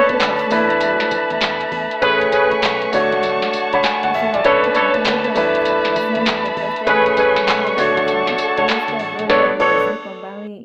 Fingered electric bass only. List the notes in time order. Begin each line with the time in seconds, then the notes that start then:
0.10 muted fingered electric bass stroke
0.21 D2
0.51 E2
1.12 muted fingered electric bass stroke
1.31 E2
1.42 E2
1.72 E2
2.02 A1
2.52 muted fingered electric bass stroke
2.63 B1
2.94 D2
3.54 muted fingered electric bass stroke
3.73 C#2
4.04 D2
4.15 A1
4.34 A#1
4.45 B1
4.95 muted fingered electric bass stroke
5.06 D2
5.36 E2
5.96 muted fingered electric bass stroke
6.16 E2
6.27 E2
6.57 E2
6.87 A1
7.37 muted fingered electric bass stroke
7.48 B1
7.78 D2
8.39 muted fingered electric bass stroke
8.58 C#2
8.88 D2
8.99 A1
9.19 A#1
9.30 B1
9.60 B1